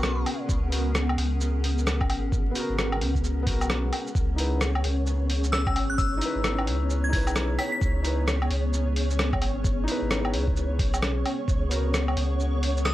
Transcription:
Already playing: sub bass B1, felt piano B3 F#4 A#4, ambient pad B3 C#4 G#4 A#4 F#5, synth bell C#6
0.03 cross-stick, shaker
0.26 open hi-hat, low woodblock
0.49 sub bass C#2, kick, shaker
0.70 felt piano B3 F#4, open hi-hat, shaker
0.74 felt piano A#4
0.95 cross-stick, shaker
1.09 low woodblock
1.17 sub bass C#2, open hi-hat
1.41 shaker
1.64 open hi-hat
1.78 shaker
1.87 cross-stick, shaker
2.01 kick, low woodblock
2.09 sub bass G#1, open hi-hat, low woodblock
2.32 kick, shaker
2.51 felt piano B3 F#4
2.55 felt piano A#4, open hi-hat, shaker
2.69 sub bass G#1
2.79 cross-stick, shaker
2.92 low woodblock
3.01 sub bass C#2, open hi-hat
3.15 kick, shaker
3.24 shaker
3.43 sub bass B1, felt piano B3 F#4
3.47 kick, open hi-hat
3.51 felt piano A#4
3.61 low woodblock, shaker
3.70 cross-stick, shaker
3.93 open hi-hat, low woodblock
4.07 shaker
4.15 sub bass C#2, ambient pad B3 G#4 C#5, synth texture C#5, kick, shaker
4.36 felt piano D#4 E4, open hi-hat, shaker
4.40 felt piano B4
4.61 cross-stick, shaker
4.75 low woodblock
4.84 sub bass C#2, open hi-hat
5.06 shaker
5.30 open hi-hat
5.44 shaker
5.52 synth bell E6, cross-stick, shaker
5.67 kick, low woodblock
5.76 sub bass G#1, open hi-hat, low woodblock
5.90 synth bell F#6
5.98 synth bell E6, kick, shaker
6.17 felt piano D#4 E4
6.21 open hi-hat, shaker
6.25 felt piano B4
6.35 sub bass G#1
6.44 cross-stick, shaker
6.58 low woodblock
6.67 sub bass C#2, open hi-hat
6.90 shaker
7.04 synth bell G#6
7.09 sub bass B1, felt piano D#4, synth bell G#6, kick
7.13 felt piano E4 B4, open hi-hat
7.27 low woodblock, shaker
7.36 cross-stick, shaker
7.58 synth bell B6, open hi-hat, low woodblock
7.72 synth bell B6
7.81 sub bass C#2, kick, shaker
8.02 felt piano D#4 E4, open hi-hat, shaker
8.07 felt piano B4
8.28 cross-stick, shaker
8.42 low woodblock
8.50 sub bass C#2, open hi-hat
8.73 shaker
8.96 open hi-hat
9.10 shaker
9.19 cross-stick, shaker
9.33 kick, low woodblock
9.42 sub bass G#1, open hi-hat, low woodblock
9.64 kick, shaker
9.84 felt piano D#4 E4
9.88 felt piano B4, open hi-hat, shaker
10.02 sub bass G#1
10.11 cross-stick, shaker
10.25 low woodblock
10.34 sub bass C#2, open hi-hat
10.47 kick
10.56 shaker
10.79 sub bass B1, kick, open hi-hat
10.94 low woodblock, shaker
11.02 cross-stick, shaker
11.26 open hi-hat, low woodblock
11.48 sub bass C#2, ambient pad C#4 G#4 A#4 F#5, kick, shaker
11.69 felt piano B3 F#4 A#4, open hi-hat, shaker
11.94 cross-stick, shaker
12.08 low woodblock
12.17 sub bass C#2, open hi-hat
12.40 shaker
12.63 open hi-hat
12.77 shaker
12.85 synth bell D#6, cross-stick, shaker

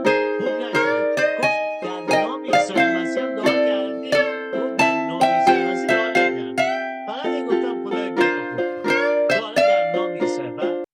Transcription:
0.05 ukulele D#4 G#4 A#4 C5, resonator guitar played with a steel bar G#4 C5
0.46 ukulele D#4 G#4 C5
0.73 ukulele D#4 G#4 A#4 C5, resonator guitar played with a steel bar A#4 D5
1.17 resonator guitar played with a steel bar C5 D#5
1.43 resonator guitar played with a steel bar D#5 G#5
1.82 ukulele D#4 G#4 C5
2.08 ukulele D#4 G#4 A#4 C5, resonator guitar played with a steel bar G5
2.13 resonator guitar played with a steel bar D#5
2.48 ukulele D#4 G#4 C5
2.53 resonator guitar played with a steel bar D5 F5
2.74 ukulele C4 E4 A4 C5, resonator guitar played with a steel bar F5
2.80 resonator guitar played with a steel bar C5
2.88 resonator guitar played with a steel bar E5
3.17 ukulele C4 E4 C5
3.43 ukulele C4 E4 A4 C5, resonator guitar played with a steel bar D5
3.47 resonator guitar played with a steel bar A4
4.12 resonator guitar played with a steel bar A4 C5
4.53 ukulele C4 E4 C5
4.78 ukulele C4 E4 A4 C5, resonator guitar played with a steel bar E5 A5
5.20 ukulele C4 E4 C5, resonator guitar played with a steel bar E5 G5
5.47 ukulele C4 F4 G4 A4, resonator guitar played with a steel bar C5 F#5
5.64 resonator guitar played with a steel bar F5
5.89 ukulele C4 F4 A4, resonator guitar played with a steel bar C5 E5
6.15 ukulele C4 F4 G4 A4, resonator guitar played with a steel bar C5 F5
6.58 resonator guitar played with a steel bar E5 G5
7.24 ukulele C4 F4 A4
7.50 ukulele C4 F4 G4 A4
7.91 ukulele C4 F4 A4
8.17 ukulele D4 F4 A#4 C5, resonator guitar played with a steel bar F4
8.21 resonator guitar played with a steel bar C5
8.58 ukulele D4 F4 C5
8.84 ukulele D4 F4 A#4 C5, resonator guitar played with a steel bar A#4
8.90 resonator guitar played with a steel bar D5
9.30 resonator guitar played with a steel bar C5 E5
9.56 resonator guitar played with a steel bar D5 F5
9.94 ukulele D4 F4 C5
10.20 ukulele D4 F4 A#4 C5
10.62 ukulele D4 F4 C5

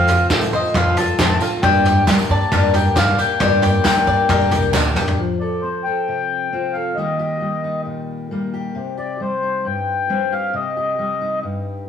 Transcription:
Already playing: upright piano F1 F2 F3 C4 A4 C5, upright bass F2, five-string banjo C4, accordion F5
0.07 twelve-string acoustic guitar C4 F4 A4, five-string banjo F4, floor tom, tambourine
0.30 twelve-string acoustic guitar F3 C4 F4 A4, upright bass F3, five-string banjo A4, kick, snare, clap, tambourine
0.41 tambourine
0.51 upright bass F2, twelve-string acoustic guitar C4 F4 A4, five-string banjo C5, accordion D#5, tambourine
0.63 tambourine
0.74 upright bass F2, twelve-string acoustic guitar F3 C4 F4 A4, five-string banjo A4, accordion F5, kick, clap, floor tom, tambourine
0.97 twelve-string acoustic guitar C4 F4 A4, five-string banjo F4, accordion A5, floor tom, tambourine
1.08 tambourine
1.19 upright bass F2, twelve-string acoustic guitar F3 C4 F4 A4, five-string banjo C4, kick, snare, clap, tambourine
1.30 tambourine
1.41 twelve-string acoustic guitar C4 F4 A4, five-string banjo F4, tambourine
1.63 upright piano G1 G2 G3 D4 A#4 D5, twelve-string acoustic guitar G2 D3 G3 A#3 D4 G4, upright bass G2, five-string banjo D4, accordion G5, kick, floor tom
1.74 tambourine
1.85 twelve-string acoustic guitar G3 A#3 D4 G4, five-string banjo G4, floor tom, tambourine
2.07 twelve-string acoustic guitar G3 A#3 D4 G4, upright bass G3, five-string banjo A#4, kick, snare, clap, tambourine
2.19 tambourine
2.29 upright bass G2, twelve-string acoustic guitar G3 A#3 D4 G4, five-string banjo D5, accordion A5
2.41 tambourine
2.52 twelve-string acoustic guitar G2 D3 G3 A#3 D4 G4, upright bass G2, five-string banjo A#4, kick, clap, floor tom, tambourine
2.73 twelve-string acoustic guitar G3 A#3 D4 G4, five-string banjo G4, accordion G5, floor tom, tambourine
2.86 tambourine
2.96 upright bass G2, twelve-string acoustic guitar G3 A#3 D4 G4, five-string banjo D4, accordion F5, kick, snare, clap, tambourine
3.08 tambourine
3.18 twelve-string acoustic guitar G3 A#3 D4 G4, five-string banjo G4, accordion G5, tambourine
3.40 upright piano G1 G2 G3 D4 A#4 D5, twelve-string acoustic guitar G2 D3 G3 A#3 D4 G4, upright bass G2, five-string banjo D4, kick, floor tom, tambourine
3.62 twelve-string acoustic guitar G3 A#3 D4 G4, five-string banjo G4, floor tom, tambourine
3.74 tambourine
3.84 twelve-string acoustic guitar G3 A#3 D4 G4, upright bass G3, five-string banjo A#4, kick, snare, clap, tambourine
4.06 upright bass G2, twelve-string acoustic guitar G3 A#3 D4 G4, five-string banjo D5, tambourine
4.29 upright bass G2, twelve-string acoustic guitar G2 D3 G3 A#3 D4 G4, five-string banjo A#4, kick, floor tom
4.40 tambourine
4.51 upright bass C2, twelve-string acoustic guitar G3 A#3 D4 G4, five-string banjo G4, upright piano G5, floor tom, tambourine
4.63 tambourine
4.74 upright bass D2, twelve-string acoustic guitar G3 A#3 D4 G4, five-string banjo D4, upright piano D5, kick, snare, clap, tambourine
4.95 upright bass F2, upright piano G3 D4 A#4 D5, twelve-string acoustic guitar G3 A#3 D4 G4, five-string banjo G4, mid tom, tambourine
5.07 floor tom, tambourine
5.19 steel-string acoustic guitar F3
5.40 steel-string acoustic guitar A4, accordion D5
5.61 steel-string acoustic guitar C4, accordion C5
5.84 steel-string acoustic guitar A4, accordion G5
6.08 steel-string acoustic guitar C3
6.53 steel-string acoustic guitar C4 F4
6.73 steel-string acoustic guitar A4, accordion F5
6.95 steel-string acoustic guitar D#3 G3 A#3 D#4, accordion D#5
6.99 steel-string acoustic guitar G4
7.19 steel-string acoustic guitar G4
7.41 steel-string acoustic guitar G3
7.64 steel-string acoustic guitar D#4
7.85 steel-string acoustic guitar A#2
8.31 steel-string acoustic guitar G3 A#3
8.54 steel-string acoustic guitar G4
8.75 steel-string acoustic guitar C3
8.97 steel-string acoustic guitar G4, accordion D5
9.20 steel-string acoustic guitar G3, accordion C5
9.43 steel-string acoustic guitar D#4
9.65 steel-string acoustic guitar G2, accordion G5
10.09 steel-string acoustic guitar G3 C4
10.32 steel-string acoustic guitar G4, accordion F5
10.54 steel-string acoustic guitar C3, accordion D#5
10.77 steel-string acoustic guitar G4
10.99 steel-string acoustic guitar G3
11.21 steel-string acoustic guitar D#4
11.43 steel-string acoustic guitar G2

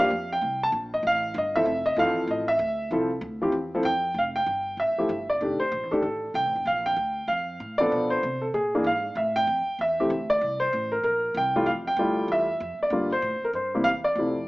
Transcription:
0.00 grand piano F5
0.10 upright bass F2
0.32 grand piano G5
0.41 upright bass C2
0.63 grand piano A5
0.72 upright bass A#1
0.94 grand piano D#5
1.03 upright bass A1
1.07 grand piano F5
1.34 upright bass G1, grand piano D#5
1.56 grand piano F3 C4 E4 A4 E5
1.66 upright bass F1
1.86 grand piano D#5
1.96 upright bass G1, grand piano E3 F3 C4 A4 F5
2.16 muted upright bass stroke
2.27 upright bass A1, grand piano D#5
2.48 grand piano E5
2.59 upright bass D2
2.91 upright bass C2, grand piano F3 C4 E4 A4
3.21 upright bass D2
3.42 grand piano F3 C4 E4 G4
3.52 upright bass E2
3.75 grand piano F3 C4 E4 A4
3.83 upright bass F2, grand piano G5
4.14 upright bass F1
4.18 grand piano F5
4.36 grand piano G5
4.46 upright bass G1
4.77 upright bass A1, grand piano E5
4.96 grand piano F3 A3 E4 G4, muted upright bass stroke
5.09 upright bass G1
5.30 grand piano D5
5.41 upright bass F1, grand piano D#3 A3 D4 G4
5.60 grand piano C5, muted upright bass stroke
5.72 upright bass A#1
5.83 upright bass A1
5.91 upright bass F1, grand piano D#3 A3 D4 G4 A4
6.02 upright bass A1, grand piano A4
6.34 upright bass C2, grand piano G5
6.45 upright bass A1
6.56 upright bass F1
6.65 upright bass A#1, grand piano F5
6.86 grand piano G5
6.96 upright bass D2
7.27 upright bass F2, grand piano F5
7.60 upright bass A2
7.78 grand piano F3 B3 D4 A4 D5
7.92 upright bass B2
8.10 grand piano C5
8.23 upright bass C3
8.41 grand piano A4
8.54 upright bass A#2, grand piano G#4
8.75 grand piano E3 A#3 D4 G#4
8.84 upright bass G#2, grand piano F5
9.15 upright bass A2, grand piano E5
9.36 grand piano G5
9.47 upright bass F2
9.66 muted upright bass stroke
9.79 upright bass E2, grand piano E5
10.00 grand piano E3 A3 C4 G4
10.10 upright bass D2
10.30 grand piano D5
10.41 upright bass C2
10.60 grand piano C5
10.73 upright bass A1
10.92 grand piano A#4
11.03 upright bass A#1, grand piano A#4
11.34 upright bass C2, grand piano G5
11.56 grand piano E3 G3 A3 F4
11.66 upright bass F2, grand piano F5
11.87 grand piano G5
11.97 upright bass D2, grand piano G3 A3 E4 F4
12.28 upright bass E2, grand piano E5
12.60 upright bass F2
12.79 grand piano D5, muted upright bass stroke
12.90 upright bass G2, grand piano D3 G3 A#3 F4
13.12 grand piano C5
13.22 upright bass A2
13.42 grand piano A#4, muted upright bass stroke
13.53 upright bass G2, grand piano C5
13.74 grand piano C3 G3 A#3 E4
13.84 upright bass E2, grand piano F5
14.04 grand piano D5
14.15 upright bass F2, grand piano C3 F3 A3 E4

